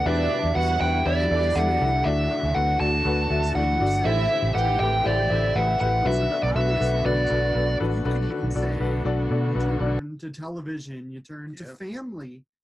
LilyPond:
<<
  \new Staff \with { instrumentName = "Lead electric guitar" } { \time 4/4 \key b \phrygian \tempo 4 = 120 e''4 fis''8 g''8 d''4 fis''4 | e''4 fis''8 a''4. fis''4 | e''4 fis''8 g''8 d''4 fis''8 fis''8 | e''8. d''16 e''4 d''4. r8 |
r1 | }
  \new Staff \with { instrumentName = "Violin section" } { \time 4/4 \key b \phrygian <d' d''>4 <fis' fis''>4 <e' e''>8 <d' d''>4 r8 | r1 | <e' e''>4 <g' g''>4 <g' g''>8 <e' e''>4 r8 | r1 |
r1 | }
  \new Staff \with { instrumentName = "Grand piano" } { \time 4/4 \key b \phrygian <d' e' g' b'>8 <d' e' g' b'>8 <d' e' g' b'>8 <d' e' g' b'>8 <d' e' g' d''>8 <d' e' g' a'>8 <d' e' g' a'>8 <d' e' g' a'>8 | <d' fis' a' d''>8 <d' fis' a' d''>8 <d' fis' a' b'>8 <d' fis' a' d''>8 <d' fis' a' b'>8 <d' fis' a' e''>8 <d' fis' a' d''>8 <d' fis' a' d''>8 | <e' g' a' c''>8 <e' g' a' c''>8 <e' g' a' b'>8 <e' g' a' b'>8 <e' g' a' c''>8 <e' g' a' c''>8 <e' g' a' b'>8 <e' g' a' b'>8 | <d' fis' a' b'>8 <d' fis' a' d''>8 <d' fis' a' b'>8 <d' fis' a' b'>8 <d' fis' a' b'>8 <d' fis' a' b'>8 <d' fis' a' b'>8 <d' fis' a' b'>8 |
<d' fis' a' b'>8 <d' fis' a' b'>8 <d' fis' a' d''>8 <d' fis' a' b'>8 <d' fis' a' d''>8 <d' fis' a' d''>8 <d' fis' a' b'>8 <d' fis' a' d''>8 | }
  \new Staff \with { instrumentName = "Grand piano" } { \clef bass \time 4/4 \key b \phrygian b,4. r2 r8 | a,4. r2 r8 | <a, e>4. r2 r8 | <b, fis>4. r2 r8 |
r1 | }
  \new Staff \with { instrumentName = "String section" } { \time 4/4 \key b \phrygian << { <g b e'>1 | <fis a fis'>1 | <c' g'>1 | <b fis'>1 |
<a b fis'>1 | } \\ { d1~ | d1 | e1 | d1 |
d1 | } >> }
  \new Staff \with { instrumentName = "Fingered electric bass" } { \clef bass \time 4/4 \key b \phrygian e,8 r16 e,16 e,8 e,8 e,8 e,8 e,8 c,8 | d,8 r16 d,16 d,8 d,8 d,8 d,8 d,8 g,,8 | a,,8 r16 a,,16 a,,8 a,,8 a,,8 a,,8 a,,8 a,,8 | b,,8 r16 b,,16 b,,8 b,,8 b,,8 b,,8 b,,8 a,,8 |
b,,8 r16 b,,16 b,,8 b,,8 b,,8 b,8 b,,8 b,,8 | }
>>